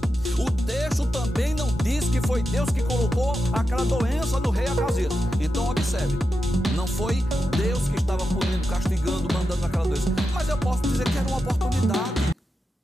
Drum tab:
HH |xxoxxxoxxxoxxxox|xxoxxxoxxxoxxxox|xxoxxxoxxxoxxxox|xxoxxxoxxxoxxxox|
SD |----------------|----------------|----------------|----o-------o---|
BD |o---o---o---o---|o---o---o---o---|o---o---o---o---|o---o---o---o---|

HH |xxoxxxoxxxoxxxox|xxoxxxoxxxoxxxox|xxoxxxoxxxoxxxox|
SD |----o-------o---|----o-------o---|----o-------ooo-|
BD |o---o---o---o---|o---o---o---o---|o---o---o-------|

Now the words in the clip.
O texto também não diz que foi Deus que colocou aquela doença no rei Acasias. Então observe, não foi Deus que estava punindo, castigando, mandando aquela doença. Mas eu posso dizer que era uma oportunidade